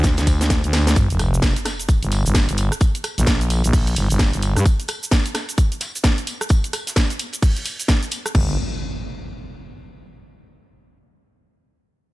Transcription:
Already playing: fm bass D2, analog synth pad A3 D4 F4 D5
0.03 kick, snare, closed hi-hat, ride, tambourine, cabasa
0.17 fm bass D2, snare, closed hi-hat, cabasa
0.27 kick, open hi-hat, ride, tambourine
0.41 snare, closed hi-hat, cabasa
0.50 kick, snare, closed hi-hat, ride, tambourine, cabasa
0.64 fm bass D2, closed hi-hat, cabasa
0.73 snare, open hi-hat, ride, tambourine
0.87 snare, closed hi-hat, cabasa
0.96 fm bass G1, kick, closed hi-hat, tambourine, sub drop, cabasa
1.10 fm bass F1, closed hi-hat, cabasa
1.19 cross-stick, open hi-hat, tambourine
1.34 cabasa
1.42 kick, snare, closed hi-hat, tambourine, cabasa
1.56 closed hi-hat, cabasa
1.65 cross-stick, snare, open hi-hat, tambourine
1.79 closed hi-hat, cabasa
1.88 kick, closed hi-hat, tambourine, cabasa
2.03 fm bass G1, closed hi-hat, cabasa
2.12 snare, open hi-hat, tambourine
2.26 fm bass G1, closed hi-hat, cabasa
2.35 kick, snare, closed hi-hat, tambourine, cabasa
2.49 fm bass G1, closed hi-hat, cabasa
2.57 open hi-hat, tambourine
2.72 cross-stick, closed hi-hat, cabasa
2.81 kick, closed hi-hat, tambourine, cabasa
2.95 closed hi-hat, cabasa
3.04 cross-stick, open hi-hat, tambourine
3.18 fm bass A#1, snare, open hi-hat, cabasa
3.26 kick, snare, closed hi-hat, tambourine, cabasa
3.41 closed hi-hat, cabasa
3.50 open hi-hat, tambourine
3.64 fm bass A#1, closed hi-hat, cabasa
3.73 kick, closed hi-hat, open hi-hat, cabasa
3.87 closed hi-hat, cabasa
3.96 fm bass G1, open hi-hat, tambourine
4.10 fm bass G1, closed hi-hat, cabasa
4.19 kick, snare, closed hi-hat, tambourine, cabasa
4.33 fm bass G1, closed hi-hat, cabasa
4.42 open hi-hat, tambourine
4.56 fm bass G2, cross-stick, closed hi-hat, cabasa
4.65 kick, closed hi-hat, tambourine, cabasa
4.80 closed hi-hat, cabasa
4.88 cross-stick, open hi-hat, tambourine
5.03 cabasa
5.11 kick, snare, closed hi-hat, tambourine, cabasa
5.25 closed hi-hat, cabasa
5.35 cross-stick, snare, open hi-hat, tambourine
5.49 closed hi-hat, cabasa
5.58 kick, closed hi-hat, tambourine, cabasa
5.72 closed hi-hat, cabasa
5.81 snare, open hi-hat, tambourine
5.96 closed hi-hat, cabasa
6.04 kick, snare, closed hi-hat, tambourine, cabasa
6.18 closed hi-hat, cabasa
6.27 open hi-hat, tambourine
6.41 cross-stick, closed hi-hat, cabasa
6.49 kick, closed hi-hat, tambourine, cabasa
6.64 closed hi-hat, cabasa
6.73 cross-stick, open hi-hat, tambourine
6.87 snare, open hi-hat, cabasa
6.96 kick, snare, closed hi-hat, tambourine, cabasa
7.10 closed hi-hat, cabasa
7.19 open hi-hat, tambourine
7.33 closed hi-hat, cabasa
7.42 kick, closed hi-hat, open hi-hat, cabasa
7.56 closed hi-hat, cabasa
7.64 open hi-hat, tambourine
7.79 closed hi-hat, cabasa
7.88 kick, snare, closed hi-hat, tambourine, cabasa
8.03 closed hi-hat, cabasa
8.11 open hi-hat, tambourine
8.26 cross-stick, closed hi-hat, cabasa
8.35 fm bass G1, kick, crash, impact

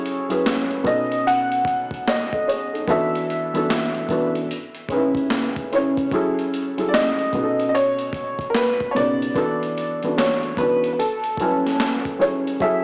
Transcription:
Already playing: felt piano F#3 C#4 E4 G#4 A4, upright piano C#5
0.06 closed hi-hat
0.29 felt piano F#3 C#4 E4 G#4 B4, closed hi-hat
0.46 snare, closed hi-hat
0.71 closed hi-hat
0.84 felt piano B2 B3 C#4 D#4 A4, upright piano D#5, kick, closed hi-hat
1.12 closed hi-hat
1.27 upright piano F#5, closed hi-hat
1.52 closed hi-hat
1.65 kick, closed hi-hat
1.91 kick, closed hi-hat
2.07 felt piano C#5 F#5, upright piano D#5, snare, closed hi-hat
2.33 felt piano A4 D#5, kick, closed hi-hat
2.48 felt piano G#4 C#5, closed hi-hat
2.73 felt piano D#4 A4, closed hi-hat
2.88 felt piano E3 B3 D4 F#4 A4, upright piano E5, kick, closed hi-hat
3.15 closed hi-hat
3.30 closed hi-hat
3.54 felt piano E3 B3 D4 F#4 A4, closed hi-hat
3.70 snare, closed hi-hat
3.95 closed hi-hat
4.09 felt piano E3 B3 D4 F#4 B4, kick, closed hi-hat
4.35 closed hi-hat
4.51 closed hi-hat
4.75 closed hi-hat
4.89 felt piano C#3 C#4 D#4 G#4 B4, kick, closed hi-hat
4.97 felt piano E4
5.15 kick, closed hi-hat
5.30 snare, closed hi-hat
5.56 kick, closed hi-hat
5.72 felt piano C#3 C#4 E4 G#4 C#5, closed hi-hat
5.97 kick, closed hi-hat
6.11 felt piano F#3 C#4 E4 G#4 A4, kick, closed hi-hat
6.39 closed hi-hat
6.54 closed hi-hat
6.77 felt piano F#3 C#4 E4 G#4 A4, closed hi-hat
6.88 upright piano D5
6.94 upright piano D#5, snare, closed hi-hat
7.19 closed hi-hat
7.33 felt piano B2 B3 C#4 D#4 G#4, kick, closed hi-hat
7.43 felt piano A4
7.60 closed hi-hat
7.69 upright piano D#5
7.75 upright piano C#5, closed hi-hat
7.99 closed hi-hat
8.13 kick, closed hi-hat
8.39 kick, closed hi-hat
8.50 upright piano A#4
8.55 upright piano B4, snare, closed hi-hat
8.80 kick, closed hi-hat
8.91 felt piano B2, upright piano C#5
8.95 felt piano C#3 B3 D#4 F#4, upright piano D5, closed hi-hat
9.22 closed hi-hat
9.34 felt piano E3 B3 D4 F#4 A4, kick, closed hi-hat
9.63 closed hi-hat
9.78 closed hi-hat
10.03 felt piano E3 B3 D4 F#4 A4, closed hi-hat
10.18 upright piano C#5, snare, closed hi-hat
10.43 closed hi-hat
10.57 felt piano E3 B3 D4 F#4 B4, upright piano B4, kick, closed hi-hat
10.84 closed hi-hat
10.93 upright piano B4
10.99 upright piano A4, closed hi-hat
11.24 closed hi-hat
11.37 felt piano F#3 C#4 E4, kick, closed hi-hat
11.42 felt piano A4 B4 G#5
11.66 snare, closed hi-hat
11.80 snare, closed hi-hat
12.05 kick, closed hi-hat
12.19 felt piano F#3 C#4 E4 G#4 A4 C#5, closed hi-hat
12.47 closed hi-hat
12.60 felt piano F#3 C#4 E4 G#4 A4, upright piano E5, kick, closed hi-hat

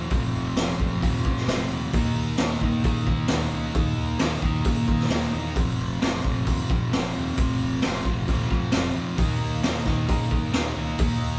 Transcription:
Already playing: distorted electric guitar C3 F3
0.10 fingered electric bass F1, distorted electric guitar F2 C3 F3, kick, open hi-hat
0.34 fingered electric bass F1
0.56 fingered electric bass F1, distorted electric guitar F2 C3 F3, snare, open hi-hat
0.78 fingered electric bass F1, distorted electric guitar C3 F3, kick
1.02 fingered electric bass D#2, distorted electric guitar F2 C3 F3, kick, open hi-hat
1.25 fingered electric bass F2, kick
1.36 snare
1.47 fingered electric bass F1, distorted electric guitar F2 C3 F3, snare, open hi-hat
1.70 fingered electric bass D#2, distorted electric guitar C3 F3
1.93 fingered electric bass D#2, distorted electric guitar D#3 A#3 D#4, kick, open hi-hat
2.16 fingered electric bass D#2
2.38 fingered electric bass D#2, distorted electric guitar D#3 A#3, snare, open hi-hat
2.42 distorted electric guitar D#4
2.61 fingered electric bass D#2, distorted electric guitar D#4, kick
2.65 distorted electric guitar A#3
2.84 fingered electric bass C#3, distorted electric guitar D#3 A#3 D#4, kick, open hi-hat
3.07 fingered electric bass D#3, kick
3.28 fingered electric bass D#2, distorted electric guitar D#3 A#3 D#4, snare, open hi-hat
3.51 fingered electric bass C#2, distorted electric guitar A#3 D#4
3.74 fingered electric bass D#2, distorted electric guitar D#3 A#3 D#4, kick, open hi-hat
3.97 fingered electric bass D#2
4.19 fingered electric bass D#2, distorted electric guitar D#3 A#3 D#4, snare, open hi-hat
4.42 fingered electric bass D#2, distorted electric guitar A#3 D#4, kick
4.64 fingered electric bass C#3, distorted electric guitar D#3 A#3 D#4, kick, open hi-hat
4.88 fingered electric bass D#3, kick
5.00 snare
5.09 fingered electric bass D#2, distorted electric guitar D#3 A#3 D#4, snare, open hi-hat
5.32 fingered electric bass E2, distorted electric guitar A#3 D#4
5.55 fingered electric bass F1, distorted electric guitar F2 C3 F3, kick, open hi-hat
5.79 fingered electric bass F1
6.00 fingered electric bass F1, distorted electric guitar F2 C3 F3, snare, open hi-hat
6.23 fingered electric bass F1, distorted electric guitar C3 F3, kick
6.45 fingered electric bass D#2, distorted electric guitar F2 C3 F3, kick, open hi-hat
6.69 fingered electric bass F2, kick
6.90 fingered electric bass F1, distorted electric guitar F2 C3 F3, snare, open hi-hat
7.14 fingered electric bass D#2, distorted electric guitar C3 F3
7.36 fingered electric bass F1, distorted electric guitar F2 C3 F3, kick, open hi-hat
7.62 fingered electric bass F1
7.82 fingered electric bass F1, distorted electric guitar F2 C3 F3, snare, open hi-hat
8.05 fingered electric bass F1, distorted electric guitar C3 F3, kick
8.28 fingered electric bass D#2, distorted electric guitar F2 C3 F3, kick, open hi-hat
8.51 fingered electric bass F2, kick
8.72 fingered electric bass F1, distorted electric guitar F2 C3 F3, snare, open hi-hat
8.95 fingered electric bass F2, distorted electric guitar C3 F3
9.18 fingered electric bass D#2, distorted electric guitar D#3 A#3 D#4, kick, open hi-hat
9.41 fingered electric bass D#2
9.63 fingered electric bass D#2, distorted electric guitar D#3 A#3 D#4, snare, open hi-hat
9.85 fingered electric bass D#2, distorted electric guitar A#3 D#4, kick, snare
10.07 fingered electric bass C#3, distorted electric guitar D#3 A#3 D#4, kick, open hi-hat
10.31 fingered electric bass D#3, kick
10.52 fingered electric bass D#2, distorted electric guitar D#3 A#3 D#4, snare, open hi-hat
10.76 fingered electric bass C#2, distorted electric guitar A#3 D#4
10.99 fingered electric bass D#2, distorted electric guitar D#3 A#3 D#4, kick, open hi-hat
11.21 fingered electric bass D#2

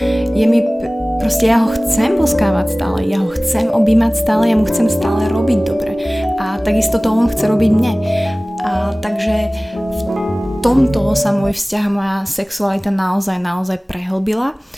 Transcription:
Already playing: tine electric piano B3 A4
0.00 analog synth bass B1, tine electric piano D4 B4, vibraphone C#5
0.33 vibraphone D5
0.66 vibraphone E5
0.85 analog synth bass A1, vibraphone F#5
0.99 analog synth bass A1
1.19 vibraphone D5
1.34 vibraphone E5
1.64 analog synth bass A1, tine electric piano B3 D4 A4 C#5
1.86 analog synth bass A1
1.98 analog synth bass D2, tine electric piano B3 D4 A4 D5, vibraphone D5
2.19 analog synth bass D2
2.31 analog synth bass D2, tine electric piano F3 D4 E4 C5
2.69 vibraphone B4
2.88 vibraphone A4
3.21 vibraphone B4
3.35 analog synth bass D2, vibraphone C5
3.63 vibraphone E5
3.69 vibraphone D5
3.88 analog synth bass C2
4.33 analog synth bass C2, tine electric piano F3 D4 E4 G4
4.56 analog synth bass C2
4.67 analog synth bass F2, tine electric piano F3 D4 E4 C5
4.90 analog synth bass F2
5.01 analog synth bass E2, tine electric piano D4 E4 F#4
5.05 tine electric piano G4
5.37 vibraphone C#5
5.71 vibraphone D5
6.04 analog synth bass C#2, vibraphone E5
6.23 vibraphone F#5
6.57 analog synth bass B1, vibraphone D5
6.71 vibraphone E5
7.03 analog synth bass B1, tine electric piano F#3 D4 E4 A4
7.25 analog synth bass B1
7.36 analog synth bass E2, tine electric piano D3 E4 F#4 G4, vibraphone D#5
7.59 analog synth bass E2
7.70 analog synth bass F#2, tine electric piano F#3 G#3 E4 G#4
7.78 tine electric piano A3
8.04 vibraphone D#5 E5
8.25 vibraphone G#5
8.59 vibraphone F#5
8.73 analog synth bass D#2, vibraphone D#5
9.08 vibraphone E5
9.27 analog synth bass C#2
9.73 analog synth bass C#2, tine electric piano F#3 A3 E4 G#4
9.95 analog synth bass C#2
10.06 tine electric piano F#3 A3 E4 F#4
10.16 tine electric piano G#4
10.28 analog synth bass F#2
10.43 analog synth bass G#1
10.62 analog synth bass A1
10.73 analog synth bass B1, tine electric piano C#3 D3 B3 G4
10.77 vibraphone C#5
10.83 tine electric piano A4
11.11 vibraphone D5
11.44 analog synth bass A1, vibraphone E5

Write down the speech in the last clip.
Je mi proste ja ho chcem poskávať stále, ja ho chcem objímať stále, ja mu chcem stále robiť dobre. A takisto to on chce robiť mne. A takže v tomto sa môj vzťah, moja sexualita naozaj, naozaj prehlbila.